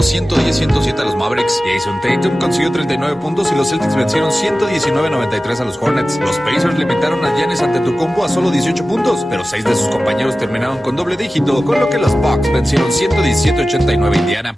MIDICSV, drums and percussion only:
0, 0, Header, 1, 2, 480
1, 0, Start_track
1, 0, Tempo, 689655
1, 720, Time_signature, 4, 2, 24, 8
1, 9981, End_track
2, 0, Start_track
2, 0, Title_t, "Drums"
2, 11, Note_on_c, 9, 42, 41
2, 11, Note_on_c, 9, 82, 44
2, 81, Note_off_c, 9, 42, 0
2, 81, Note_off_c, 9, 82, 0
2, 242, Note_on_c, 9, 42, 62
2, 255, Note_on_c, 9, 38, 109
2, 312, Note_off_c, 9, 42, 0
2, 324, Note_off_c, 9, 38, 0
2, 483, Note_on_c, 9, 36, 77
2, 494, Note_on_c, 9, 82, 43
2, 553, Note_off_c, 9, 36, 0
2, 563, Note_off_c, 9, 82, 0
2, 8399, Note_on_c, 9, 36, 112
2, 8409, Note_on_c, 9, 42, 83
2, 8469, Note_off_c, 9, 36, 0
2, 8478, Note_off_c, 9, 42, 0
2, 8655, Note_on_c, 9, 82, 46
2, 8724, Note_off_c, 9, 82, 0
2, 8885, Note_on_c, 9, 38, 110
2, 8887, Note_on_c, 9, 42, 71
2, 8954, Note_off_c, 9, 38, 0
2, 8956, Note_off_c, 9, 42, 0
2, 9122, Note_on_c, 9, 42, 39
2, 9122, Note_on_c, 9, 82, 39
2, 9192, Note_off_c, 9, 42, 0
2, 9192, Note_off_c, 9, 82, 0
2, 9360, Note_on_c, 9, 36, 91
2, 9373, Note_on_c, 9, 42, 78
2, 9430, Note_off_c, 9, 36, 0
2, 9442, Note_off_c, 9, 42, 0
2, 9610, Note_on_c, 9, 42, 42
2, 9610, Note_on_c, 9, 82, 42
2, 9680, Note_off_c, 9, 42, 0
2, 9680, Note_off_c, 9, 82, 0
2, 9840, Note_on_c, 9, 42, 66
2, 9852, Note_on_c, 9, 38, 113
2, 9909, Note_off_c, 9, 42, 0
2, 9921, Note_off_c, 9, 38, 0
2, 9981, End_track
0, 0, End_of_file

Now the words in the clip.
110-107 a los Mavericks. Jason Tatum consiguió 39 puntos y los Celtics vencieron 119-93 a los Hornets. Los Pacers limitaron a Giannis Antetokounmpo a solo 18 puntos, pero seis de sus compañeros terminaron con doble dígito, con lo que los Bucks vencieron 117-89 a Indiana.